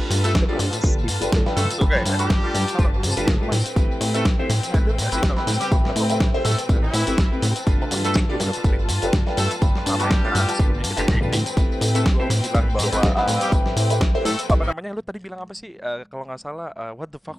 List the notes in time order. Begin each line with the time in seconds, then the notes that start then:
Already playing: A3 D4 F4 G4 B4 A5
0.10 G2, open hi-hat, tambourine
0.24 A3 D4 F4 G4 A4 B4, closed hi-hat, tambourine
0.35 G1, kick, snare, closed hi-hat, tambourine
0.48 A3 D4 F4 G4 D5
0.59 G2, open hi-hat, tambourine
0.73 closed hi-hat, tambourine
0.84 G1 A3 D4 F4 G4 B4, kick, closed hi-hat, tambourine
1.08 G2, open hi-hat, tambourine
1.21 G1 A3 D4 F4 G4 B4, closed hi-hat, tambourine
1.32 G1, kick, snare, closed hi-hat, tambourine
1.46 A3 D4 F4 G4 B4, snare
1.57 G2 A3 A4, open hi-hat, tambourine
1.71 closed hi-hat, tambourine
1.81 G1 A3 D4 F4 G4 B4, kick, closed hi-hat, tambourine
1.95 G2, snare
2.06 G2, open hi-hat, tambourine
2.19 G3 A3 D4 F4 G4 B4, closed hi-hat, tambourine
2.30 G1, kick, snare, closed hi-hat, tambourine
2.43 A3 D4 F4 G4 D5
2.54 G2, open hi-hat, tambourine
2.68 closed hi-hat, tambourine
2.78 G1 A3 D4 F4 G4 B4, kick, closed hi-hat, tambourine
3.03 G2, open hi-hat, tambourine
3.16 G1 A3 D4 F4 G4 B4, closed hi-hat, tambourine
3.28 G1, kick, snare, closed hi-hat, tambourine
3.41 A3 D4 F4 G4 B4
3.52 A2 C4 B4 G5, open hi-hat, tambourine
3.66 closed hi-hat, tambourine
3.76 A1 A3 C4 E4 G4 B4, kick, closed hi-hat, tambourine
4.01 A2, open hi-hat, tambourine
4.14 A3 C4 E4 G4 A4 B4, closed hi-hat, tambourine
4.25 A1, kick, snare, closed hi-hat, tambourine
4.39 A3 C4 E4 G4 C5
4.50 A2, open hi-hat, tambourine
4.63 closed hi-hat, tambourine
4.74 A1 A3 C4 E4 G4 B4, kick, closed hi-hat, tambourine
4.98 A2, open hi-hat, tambourine
5.12 A1 A3 C4 E4 G4 B4, closed hi-hat, tambourine
5.23 A1, kick, snare, closed hi-hat, tambourine
5.36 A3 C4 E4 G4 B4, snare
5.47 A2, open hi-hat, tambourine
5.61 G3 G4, closed hi-hat, tambourine
5.71 A1 A3 C4 E4 G4 B4, kick, closed hi-hat, tambourine
5.85 A2, snare
5.96 A2, open hi-hat, tambourine
6.09 A3 C4 E4 G4 B4, closed hi-hat, tambourine
6.20 A1, kick, snare, closed hi-hat, tambourine
6.34 A3 C4 E4 G4 C5
6.45 A2 A3 A4, open hi-hat, tambourine
6.58 closed hi-hat, tambourine
6.69 A1 A3 C4 E4 G4 B4, kick, closed hi-hat, tambourine
6.83 E3 E4
6.94 A2, open hi-hat, tambourine
7.07 A1 A3 C4 E4 G4 B4, closed hi-hat, tambourine
7.18 A1, kick, snare, closed hi-hat, tambourine
7.31 A3 C4 E4 G4 B4
7.42 A2, open hi-hat, tambourine
7.56 closed hi-hat, tambourine
7.67 G1 A3 D4 F4 G4 B4 A5, kick, closed hi-hat, tambourine
7.91 G2, open hi-hat, tambourine
8.04 A3 D4 F4 G4 A4 B4, closed hi-hat, tambourine
8.15 G1, kick, snare, closed hi-hat, tambourine
8.29 A3 D4 F4 G4 D5
8.40 G2, open hi-hat, tambourine
8.53 closed hi-hat, tambourine
8.64 G1 A3 D4 F4 G4 B4, kick, closed hi-hat, tambourine
8.89 G2, open hi-hat, tambourine
9.02 G1 A3 D4 F4 G4 B4, closed hi-hat, tambourine
9.13 G1, kick, snare, closed hi-hat, tambourine
9.26 A3 D4 F4 G4 B4, snare
9.37 G2 A3 A4, open hi-hat, tambourine
9.51 closed hi-hat, tambourine
9.62 G1 A3 D4 F4 G4 B4, kick, closed hi-hat, tambourine
9.76 snare
9.86 G2, open hi-hat, tambourine
9.99 G3 A3 D4 F4 G4 B4, closed hi-hat, tambourine
10.11 G1, kick, snare, closed hi-hat, tambourine
10.24 A3 D4 F4 G4 D5
10.35 G2, open hi-hat, tambourine
10.49 closed hi-hat, tambourine
10.59 G1 A3 D4 F4 G4 B4, kick, closed hi-hat, tambourine
10.84 G2, open hi-hat, tambourine
10.97 G1 A3 D4 F4 G4 B4, closed hi-hat, tambourine
11.08 G1, kick, snare, closed hi-hat, tambourine
11.21 A3 D4 F4 G4 B4
11.32 A2 C4 B4 G5, open hi-hat, tambourine
11.46 closed hi-hat, tambourine
11.56 A1 A3 C4 E4 G4 B4, kick, closed hi-hat, tambourine
11.81 A2, open hi-hat, tambourine
11.94 A3 C4 E4 G4 A4 B4, closed hi-hat, tambourine
12.06 A1, kick, snare, closed hi-hat, tambourine
12.19 A3 C4 E4 G4 C5
12.30 A2, open hi-hat, tambourine
12.44 closed hi-hat, tambourine
12.54 A1 A3 C4 E4 G4 B4, kick, closed hi-hat, tambourine
12.79 A2, open hi-hat, tambourine
12.92 A1 A3 C4 E4 G4 B4, closed hi-hat, tambourine
13.03 A1, kick, snare, closed hi-hat, tambourine
13.17 A3 C4 E4 G4 B4, snare
13.27 A2, open hi-hat, tambourine
13.41 G3 G4, closed hi-hat, tambourine
13.52 A1 A3 C4 E4 G4 B4, kick, closed hi-hat, tambourine
13.66 A2, snare
13.76 A2, open hi-hat, tambourine
13.90 A3 C4 E4 G4 B4, closed hi-hat, tambourine
14.01 A1, kick, snare, closed hi-hat, tambourine
14.14 A3 C4 E4 G4 C5
14.25 A2 A3 A4, open hi-hat, tambourine
14.39 closed hi-hat, tambourine
14.49 A1 A3 C4 E4 G4 B4, kick, closed hi-hat, tambourine
14.63 A2 E3 E4